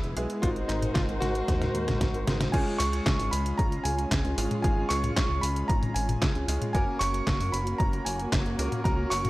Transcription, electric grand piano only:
0.00 0.12 E4 medium
0.42 0.48 F4 loud
0.68 0.96 D#4 medium
0.94 1.00 F4 loud
1.20 2.23 F#4 loud
2.52 2.80 G#5 loud
2.78 3.28 C#6 loud
3.31 3.56 B5 loud
3.58 3.83 A#5 loud
3.84 4.33 G#5 medium
4.62 4.88 G#5 loud
4.89 5.44 C#6 loud
5.41 5.69 B5 loud
5.68 5.93 A#5 loud
5.94 6.44 G#5 loud
6.73 7.01 G#5 loud
6.99 7.54 C#6 loud
7.52 7.77 B5 loud
7.78 8.04 A#5 loud
8.05 8.54 G#5 medium
8.84 9.09 A#5 loud
9.10 9.29 C#6 loud

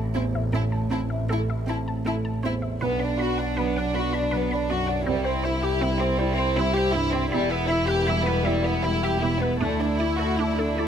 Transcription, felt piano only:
0.00 0.49 A1 medium
0.00 0.56 A3 medium
0.00 0.56 C4 medium
0.14 0.76 E2 medium
0.53 2.78 A1 medium
0.90 1.52 C4 soft
1.29 1.90 A3 soft
1.66 2.28 C4 soft
2.05 2.66 A3 soft
2.43 2.82 E2 soft
2.82 5.04 B1 medium
3.19 3.81 B3 soft
3.58 4.18 F#3 soft
3.94 4.55 B3 medium
4.33 4.93 F#3 soft
4.71 5.08 F#2 medium
5.08 7.28 C2 medium
5.45 6.05 E4 medium
5.83 6.43 G3 medium
6.20 6.80 E4 medium
6.57 7.17 G3 medium
6.95 7.32 G2 medium
7.33 9.58 E2 medium
7.71 8.31 E4 medium
8.08 8.69 G3 medium
8.46 9.07 E4 medium
8.85 9.46 G3 medium
9.23 9.62 B2 medium
9.61 10.87 D2 medium
10.00 10.63 E4 soft
10.40 10.87 A3 soft
10.79 10.87 E4 medium

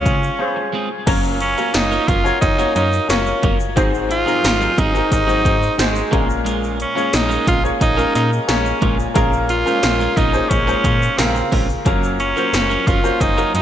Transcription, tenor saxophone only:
0.00 0.69 C#4 medium
1.41 1.76 C#4 medium
1.74 2.10 D#4 loud
2.08 2.41 F4 loud
2.41 2.73 D#4 loud
2.75 3.07 D#4 medium
3.10 3.57 C#4 medium
4.11 4.81 F4 loud
4.79 5.12 D#4 loud
5.13 5.76 D#4 loud
5.81 6.27 G#3 medium
6.82 7.16 C#4 medium
7.15 7.48 D#4 loud
7.48 7.63 F4 loud
7.82 8.13 D#4 loud
8.15 8.30 D#4 medium
8.49 8.96 C#4 medium
9.50 10.19 F4 loud
10.17 10.51 D#4 loud
10.49 11.19 C#4 loud
11.18 11.69 C4 medium
12.20 12.89 C#4 loud
12.87 13.22 F4 loud
13.21 13.54 D#4 loud
13.55 13.61 D#4 medium

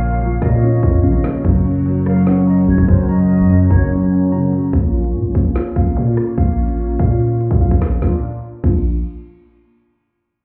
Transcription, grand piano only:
0.00 1.47 A#2 loud
0.00 0.42 C#3 medium
0.00 0.21 F3 medium
0.00 0.42 A#3 medium
0.00 0.63 C#4 loud
0.21 1.23 F3 medium
0.42 1.45 A#3 medium
0.63 1.45 C#4 loud
1.03 1.45 C#3 medium
1.24 1.45 F3 medium
1.45 2.47 F#2 loud
1.86 2.87 F#3 medium
2.06 3.09 A#3 medium
2.27 3.30 C#4 loud
2.68 3.71 C#3 medium
2.88 3.49 F#3 medium
3.09 4.12 F#2 medium
3.50 4.51 F#3 medium
3.71 4.73 A#3 medium
3.91 4.73 C#4 medium
4.32 4.73 C#3 medium
4.53 4.73 F#3 medium

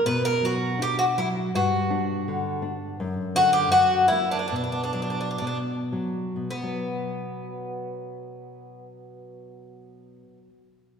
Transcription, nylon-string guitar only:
0.06 1.50 B2 medium
0.42 0.78 F#3 medium
0.79 1.15 D4 medium
1.18 1.53 F#3 medium
1.55 2.96 G2 medium
1.90 2.26 D4 medium
2.28 2.63 D3 medium
2.62 2.97 D4 medium
3.00 3.69 F#2 medium
3.35 3.71 D3 medium
3.71 4.48 F#2 medium
4.11 4.50 A#3 medium
4.52 5.40 B2 medium
4.94 5.41 F#3 medium
5.41 5.92 B2 soft
5.92 6.48 F#3 soft
6.36 10.22 B2 soft
6.63 10.49 F#3 medium

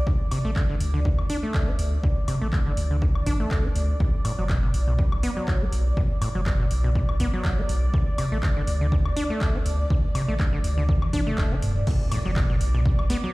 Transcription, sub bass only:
0.07 0.17 D2 loud
0.45 0.76 A1 medium
0.81 1.13 D2 medium
1.19 1.27 D2 loud
1.54 1.65 D2 loud
1.79 1.98 D2 medium
2.03 2.14 D2 loud
2.42 2.73 A1 medium
2.77 3.10 D2 medium
3.15 3.47 A1 medium
3.51 3.70 D2 loud
3.76 3.95 D2 loud
4.00 4.10 B1 medium
4.39 4.70 F#1 medium
4.74 5.07 B1 medium
5.12 5.21 B1 loud
5.48 5.58 B1 loud
5.73 5.92 B1 medium
5.97 6.07 B1 loud
6.35 6.67 F#1 medium
6.71 7.04 B1 medium
7.09 7.17 B1 loud
7.45 7.55 B1 loud
7.69 7.88 B1 loud
7.94 8.04 D2 medium
8.32 8.63 A1 medium
8.67 9.00 D2 loud
9.06 9.14 D2 loud
9.41 9.51 D2 loud
9.66 9.85 D2 medium
9.90 10.01 D2 loud
10.29 10.60 A1 medium
10.64 10.97 D2 medium
11.02 11.11 D2 loud
11.38 11.57 D1 loud
11.63 11.82 D1 medium
11.87 11.97 B1 loud
12.25 12.57 F#1 medium
12.61 12.94 B1 medium
12.99 13.07 B1 loud

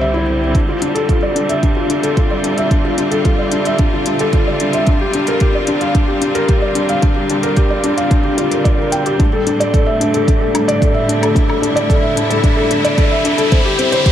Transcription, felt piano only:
0.00 0.28 C4 medium
0.00 0.57 G4 medium
0.00 0.57 C5 medium
0.00 0.57 E5 medium
0.00 0.57 G5 medium
0.14 0.22 E4 medium
0.28 0.40 C4 medium
0.42 0.55 C4 medium
0.55 0.63 D4 medium
0.69 0.81 F4 medium
0.82 0.95 D4 medium
0.95 1.08 A4 medium
1.09 1.17 F4 medium
1.23 1.35 D5 medium
1.36 1.49 D4 medium
1.49 1.62 E5 medium
1.63 1.71 D4 medium
1.77 1.89 F4 medium
1.90 2.03 D4 medium
2.03 2.16 A4 medium
2.17 2.25 F4 medium
2.31 2.44 D5 medium
2.44 2.57 D4 medium
2.58 2.71 E5 medium
2.71 2.79 D4 medium
2.85 2.98 F4 medium
2.98 3.11 D4 medium
3.11 3.24 A4 medium
3.25 3.33 F4 medium
3.39 3.52 D5 medium
3.52 3.65 D4 medium
3.66 3.79 E5 medium
3.79 3.87 D4 medium
3.93 4.06 F4 medium
4.07 4.20 D4 medium
4.20 4.33 A4 medium
4.34 4.41 F4 medium
4.47 4.60 D5 medium
4.61 4.74 D4 medium
4.74 4.87 E5 medium
4.88 4.95 D4 medium
5.01 5.14 G4 medium
5.15 5.27 D4 medium
5.28 5.41 A#4 medium
5.41 5.49 G4 medium
5.55 5.68 D5 medium
5.68 5.81 D4 medium
5.81 5.94 F5 medium
5.95 6.03 D4 medium
6.08 6.21 G4 medium
6.21 6.35 D4 medium
6.35 6.48 A#4 loud
6.48 6.57 G4 medium
6.62 6.75 D5 medium
6.75 6.89 D4 medium
6.89 7.02 F5 medium
7.02 7.10 D4 medium
7.16 7.29 G4 medium
7.30 7.43 D4 medium
7.43 7.56 A#4 medium
7.57 7.65 G4 medium
7.70 7.84 D5 medium
7.84 7.97 D4 medium
7.97 8.11 F5 medium
8.10 8.19 D4 medium
8.24 8.38 G4 medium
8.37 8.51 F4 medium
8.51 8.65 A#4 medium
8.64 8.78 D5 medium
8.78 8.86 A#4 medium
8.92 9.05 G5 medium
9.06 9.19 G4 medium
9.19 9.27 D4 medium
9.33 9.46 A4 medium
9.47 9.60 D4 medium
9.60 9.73 D5 medium
9.73 9.81 A4 medium
9.86 10.00 E5 medium
10.00 10.13 D4 medium
10.14 10.22 A4 medium
10.28 10.36 D4 medium
10.41 10.54 A4 medium
10.54 10.67 D4 medium
10.68 10.81 D5 medium
10.81 10.89 A4 medium
10.94 11.08 E5 medium
11.09 11.22 D4 medium
11.22 11.30 A4 medium
11.35 11.43 D4 medium
11.48 11.62 A4 medium
11.62 11.75 D4 medium
11.76 11.89 D5 medium
11.89 11.97 A4 medium
12.03 12.16 E5 medium
12.16 12.29 D4 medium
12.30 12.38 A4 medium
12.43 12.51 D4 medium
12.57 12.70 A4 medium
12.71 12.84 D4 medium
12.84 12.97 D5 loud
12.97 13.06 A4 medium
13.11 13.24 E5 medium
13.25 13.38 D4 medium
13.38 13.46 A4 medium
13.51 13.60 C4 medium
13.65 13.78 G4 medium
13.79 13.92 C4 medium
13.92 14.05 C5 medium
14.06 14.12 G4 medium

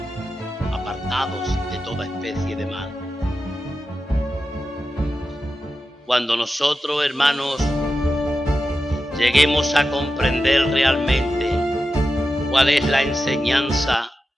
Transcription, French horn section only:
0.00 0.44 A3 medium
0.00 0.44 C4 medium
0.61 4.06 A3 medium
0.61 4.06 C#4 medium
4.10 5.80 A3 medium
4.10 5.81 F4 soft
7.15 7.36 A#3 medium
7.38 7.60 C4 medium
7.59 8.44 D4 loud
8.45 9.10 D4 medium
9.11 9.33 C4 medium
9.34 10.19 D4 medium
10.20 10.86 E4 loud
10.88 11.09 D4 medium
11.09 11.95 F4 loud
11.95 12.81 D4 medium
12.83 13.68 D4 medium
13.69 13.95 A3 medium

